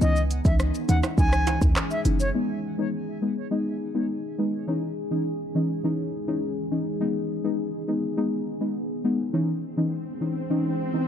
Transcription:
0.01 C#2 E3 G#3 C#4 D#4 G#4 D#5, maracas, shaker
0.16 maracas, shaker
0.30 closed hi-hat, maracas, shaker
0.45 C#2 E3 C#4 D#4 E5, kick, maracas, shaker
0.60 cross-stick, shaker, maracas
0.74 maracas, shaker
0.88 D#2 E3 C#4 D#4 F#5, closed hi-hat, maracas, shaker
1.03 cross-stick, high timbale, maracas, shaker
1.17 C#2 E3 C#4 D#4 G#5, kick, maracas, shaker
1.32 cross-stick, maracas, shaker
1.47 closed hi-hat, high timbale, shaker, maracas
1.61 D#2 E3 C#4 D#4, kick, maracas, shaker
1.76 cross-stick, clap, shaker, maracas
1.91 E5, shaker, maracas
2.05 F#1 E3 C#4 D#4, closed hi-hat, shaker, maracas
2.20 C#5, shaker, maracas
2.34 G#3 B3 D#4 G#4
2.78 G#3 B3 D#4
3.22 G#3 B3 D#4
3.51 G#3 B3 D#4
3.94 G#3 B3 D#4
4.38 G#3 B3 D#4
4.67 E3 G#3 C#4 D#4
5.11 E3 C#4 D#4
5.55 E3 C#4 D#4
5.84 E3 C#4 D#4
6.27 E3 C#4 D#4
6.71 E3 C#4 D#4
7.00 G#3 B3 D#4, swell
7.44 G#3 B3 D#4
7.88 G#3 B3 D#4
8.17 G#3 B3 D#4
8.60 G#3 B3 D#4
9.04 G#3 B3 D#4
9.33 E3 G#3 C#4 D#4
9.77 E3 C#4 D#4
10.21 E3 C#4 D#4
10.50 E3 C#4 D#4
10.93 E3 C#4 D#4

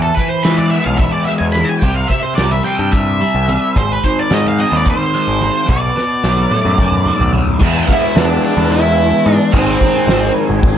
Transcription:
Already playing: E2 E3
0.02 A4
0.15 E3 B4, kick, snare, closed hi-hat
0.29 C5
0.44 E3 G#3 B4, snare, closed hi-hat
0.57 D5, low conga
0.70 B3 E5, closed hi-hat
0.85 B1 F5, high conga, low conga
0.98 E3 E5, kick, closed hi-hat
1.12 D5
1.25 G#3 E5, snare, closed hi-hat
1.39 E2 G#5
1.52 B5, closed hi-hat, low conga
1.57 E3
1.65 G#5
1.79 C2 C3 G5, kick, closed hi-hat, high conga
1.94 F5
2.08 C3 E5, kick, snare, closed hi-hat
2.23 C5
2.35 C2 G3 D5, snare, closed hi-hat
2.51 E5, low conga
2.64 C4 G5, snare, closed hi-hat
2.79 G2 G5, high conga, low conga
2.92 C3 E5, kick, closed hi-hat
3.21 G3, closed hi-hat
3.35 C2
3.48 C3, closed hi-hat, low conga
3.76 G#1 G#2 C5, kick, closed hi-hat, high conga
3.92 B4
4.03 D#3 C5, kick, closed hi-hat
4.19 D5
4.30 G#2 G#3 D#5, snare, closed hi-hat
4.45 F5, low conga
4.59 C4 D#5, closed hi-hat
4.72 D#2, high conga, low conga
4.76 D5
4.86 D#3, kick, closed hi-hat
4.90 C5
5.14 G#3, snare, closed hi-hat
5.28 G#1
5.41 D#3, closed hi-hat, low conga
5.67 B1 B2 D5, kick, closed hi-hat, high conga, low conga
5.96 B2, snare, low conga
6.23 B1 F#3, snare, low conga
6.37 low conga
6.51 A3, high tom
6.65 F#2, high conga
6.78 B2, kick, mid tom
6.92 mid tom
7.06 F#3, mid tom, low conga
7.19 B1, floor tom
7.33 B2, floor tom, low conga
7.47 floor tom
7.59 E2 E3 G#3 B3 E4 G#4 B4 E5, kick, crash, high conga, low conga
7.88 kick, ride, low conga
7.93 E4
8.02 low conga
8.16 E2 D4, snare, ride
8.43 D4, ride, low conga
8.57 E2, high conga, low conga
8.71 E4, ride
8.98 ride
9.12 low conga
9.26 G#2, ride, low conga
9.33 D4
9.52 G#1 G#2 D#3 G#3 C4 D#4 G#4 C5 D#5 G#5, kick, ride, high conga, low conga
9.81 kick, ride, low conga
9.95 low conga
10.07 G#1, snare, ride
10.35 ride, low conga
10.49 G#1, high conga, low conga
10.62 kick, ride

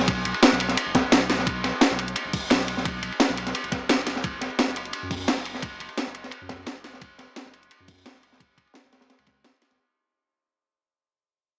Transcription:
0.00 B1
0.08 kick, closed hi-hat, ride
0.25 B1, closed hi-hat, ride
0.34 ride
0.43 snare, closed hi-hat, ride
0.52 B1, snare
0.60 closed hi-hat, ride
0.69 snare, closed hi-hat
0.77 closed hi-hat, ride
0.86 F#1
0.95 kick, snare, closed hi-hat, ride
1.12 B1, snare, closed hi-hat, ride
1.30 snare, closed hi-hat, ride
1.39 B1, snare
1.47 kick, closed hi-hat, ride
1.64 B1, snare, closed hi-hat, ride
1.81 snare, closed hi-hat, ride
1.91 B1, snare
1.99 closed hi-hat, ride
2.08 closed hi-hat
2.16 closed hi-hat, ride
2.25 F#1
2.33 kick, closed hi-hat, open hi-hat
2.50 B1, snare, closed hi-hat, ride
2.60 snare
2.68 closed hi-hat, ride
2.77 B1, snare
2.85 kick, closed hi-hat, ride
3.02 B1, closed hi-hat, ride
3.12 ride
3.20 snare, closed hi-hat, ride
3.29 B1, snare
3.37 closed hi-hat, ride
3.47 snare, closed hi-hat
3.55 closed hi-hat, ride
3.64 F#1, closed hi-hat
3.72 kick, snare, closed hi-hat, ride
3.89 F#1, snare, closed hi-hat, ride
4.06 snare, closed hi-hat, ride
4.16 F#1, snare
4.24 kick, closed hi-hat, ride
4.41 F#1, snare, closed hi-hat, ride
4.59 snare, closed hi-hat, ride
4.67 F#1, snare
4.76 closed hi-hat, ride
4.85 closed hi-hat
4.93 closed hi-hat, ride
5.03 F#2
5.11 kick, closed hi-hat, open hi-hat
5.28 F#1, snare, closed hi-hat, ride
5.37 snare
5.45 closed hi-hat, ride
5.55 F#1, snare
5.62 kick, closed hi-hat, ride
5.80 F#1, closed hi-hat, ride
5.89 ride
5.97 snare, closed hi-hat, ride
6.07 F#1, snare
6.14 closed hi-hat, ride
6.24 snare, closed hi-hat
6.31 closed hi-hat, ride
6.41 F#2
6.49 kick, snare, closed hi-hat, ride
6.66 F#1, snare, closed hi-hat, ride
6.84 snare, closed hi-hat, ride
6.93 F#1, snare
7.02 kick, closed hi-hat, ride
7.19 F#1, snare, closed hi-hat, ride
7.36 snare, closed hi-hat, ride
7.45 F#1, snare
7.54 closed hi-hat, ride
7.63 closed hi-hat
7.71 closed hi-hat, ride
7.80 F#2
7.88 kick, closed hi-hat, open hi-hat
8.05 F#1, snare, closed hi-hat, ride
8.15 snare
8.23 closed hi-hat, ride
8.32 F#1, snare
8.40 kick, closed hi-hat, ride
8.58 F#1, kick, closed hi-hat, ride
8.67 ride
8.74 snare, closed hi-hat, ride
8.84 F#1, snare
8.93 snare, closed hi-hat, ride
9.01 snare, closed hi-hat, ride
9.10 snare, closed hi-hat, ride
9.19 C#2, ride
9.26 kick, snare, closed hi-hat, ride
9.44 F#1, snare, closed hi-hat, ride
9.62 snare, closed hi-hat, ride
9.71 F#1, snare, closed hi-hat

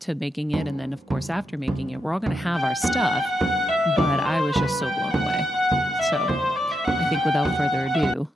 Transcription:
0.53 frame drum
1.10 frame drum
1.68 frame drum
2.26 frame drum
2.55 G5
2.83 F#5, frame drum
3.13 frame drum
3.18 G5
3.25 F#5
3.41 frame drum
3.68 E5, frame drum
3.96 D5, frame drum
4.25 C5, frame drum
4.53 B4, frame drum
4.82 G5, frame drum
5.11 F#5, frame drum
5.54 F#5
5.71 frame drum
5.99 E5, frame drum
6.12 D5
6.27 C5, frame drum
6.56 D5
6.71 E5
6.84 F#5, frame drum
7.15 G5, frame drum
7.43 F#5, frame drum
7.74 frame drum
7.86 F#5
7.94 E5
7.99 F#5, frame drum

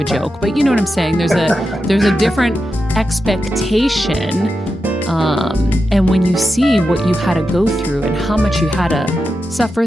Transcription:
Already playing: F2
0.06 G4, high bongo, high conga, low conga, claves, maracas
0.24 A#3, high conga, maracas
0.42 D#2 C4 D4 F4 G#4, high bongo, low bongo, high conga, maracas
0.60 F4, high bongo, high conga, claves, maracas
0.69 C4 D4 F4 G#4
0.78 G4, high bongo, high conga, maracas
0.95 A4, high bongo, high conga, maracas
1.13 G#4, high bongo, high conga, claves, maracas
1.21 A#3 C4 F4 G4
1.30 A#1 A#4, high bongo, maracas
1.48 A4, high bongo, high conga, maracas
1.58 A#3 C4 F4 G4
1.66 C4, high conga, claves, maracas
1.84 D2 D#4, high bongo, low bongo, high conga, maracas
2.01 A#3 C4 F4 G4, high bongo, high conga, maracas
2.19 F#4, high bongo, high conga, claves, maracas
2.36 A3 C4 E4 F#4, high bongo, high conga, maracas
2.55 D4, high bongo, high conga, maracas
2.71 A1 C4, high bongo, high conga, maracas
2.90 high bongo, high conga, low conga, claves, maracas
3.08 high conga, low conga, maracas
3.25 G1 A3 C4 E4 F#4 A5, high bongo, low bongo, high conga, maracas
3.43 high bongo, high conga, claves, maracas
3.51 A3 C4 E4 F#4
3.61 high bongo, high conga, maracas
3.79 A#4, high bongo, high conga, maracas
3.95 G4, high bongo, high conga, claves, maracas
4.04 A#3 D4 F4 A4
4.14 G2 A4, high bongo, maracas
4.31 high bongo, high conga, maracas
4.40 A#3 D4 F4 G4
4.49 high conga, claves, maracas
4.66 E2, high bongo, low bongo, high conga, maracas
4.84 A#3 D4 F4 C5, high bongo, high conga, maracas
5.01 high bongo, high conga, claves, maracas
5.19 B3 D4 F#4 G4, high bongo, high conga, maracas
5.37 high bongo, high conga, maracas
5.54 A1, high bongo, high conga, maracas
5.72 high bongo, high conga, low conga, claves, maracas
5.91 high conga, maracas
6.07 D2 C#4 E4 G4 A4, high bongo, low bongo, high conga, maracas
6.25 high bongo, high conga, claves, maracas
6.34 C#4 E4 G4 A4
6.42 high bongo, high conga, maracas
6.60 E5, high bongo, high conga, maracas
6.78 C5, high bongo, high conga, claves, maracas
6.87 C4 E4 F4 A4
6.96 A1 D5, high bongo, maracas
7.13 high bongo, high conga, maracas
7.22 C4 E4 F4 C5
7.31 high conga, claves, maracas
7.48 G1, high bongo, low bongo, high conga, maracas
7.66 C4 E4 F4 A4, high bongo, high conga, maracas
7.83 high bongo, high conga, claves, maracas
8.02 A#3 D4 F4 A4, high bongo, high conga, maracas
8.20 high bongo, high conga, maracas
8.37 C2 D5, high bongo, high conga, maracas
8.54 high bongo, high conga, low conga, claves, maracas
8.73 C5, high bongo, high conga, maracas
8.89 F2 A#3 D4 E4 G4, low bongo, low conga, maracas
9.07 A#4, low bongo, low conga, claves, maracas
9.16 A#3 D4 E4 G4
9.25 A3 C4 E4 G4, high bongo, high conga, maracas
9.42 high bongo, high conga, maracas
9.60 high bongo, high conga, claves, maracas

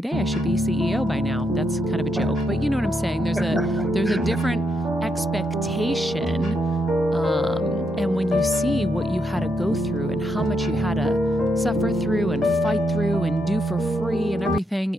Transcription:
0.11 D2
0.46 A2
0.80 E4
1.15 A2
1.50 F3
1.84 A4
2.17 D2
2.51 A2
2.84 E4
3.19 A2
3.52 F3
3.84 A4
4.17 E2
4.51 E3
4.85 D4
5.18 E3
5.53 G3
5.87 A#4
6.21 E2
6.55 E3
6.88 D4 A#4
7.24 E3 C5
7.61 G3
7.96 A#4
8.31 D2 D5
8.68 A2
9.01 E4
9.36 A2
9.70 F3
10.04 A4
10.37 D2 A4
10.73 A2
11.04 E4 A#4
11.39 A2 C5
11.75 F3
12.10 A4
12.42 E2 D5
12.78 E3
13.13 E4
13.45 E3
13.78 A#3
14.12 G4
14.45 E2 G4

